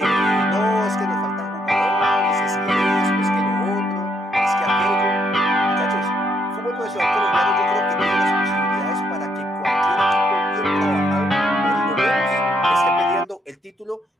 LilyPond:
\new Staff \with { instrumentName = "Clean electric guitar" } { \time 4/4 \key g \mixolydian \tempo 4 = 90 <g b d' g'>2~ <g b d' g'>8 <g b d' g'>8 <g b d' g'>4 | <g b d' g'>2~ <g b d' g'>8 <g b d' g'>8 <g b d' g'>4 | <g b d' g'>2~ <g b d' g'>8 <g b d' g'>8 <g b d' g'>4 | <g b d' g'>2~ <g b d' g'>8 <g b d' g'>8 <g b d' g'>4 |
<g, d g>4 <cis gis cis'>4 <c g c'>4 <f c' f'>4 | }